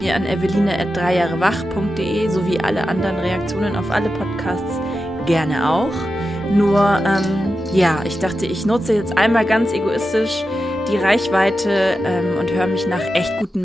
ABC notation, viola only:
X:1
M:3/4
L:1/8
Q:1/4=121
K:F
V:1 name="Viola"
G2 E G A G | A G A2 G2 | F2 A G F E | D2 C D C A- |
A2 G2 E D | C4- C z | D6- | D6 |
G6 |]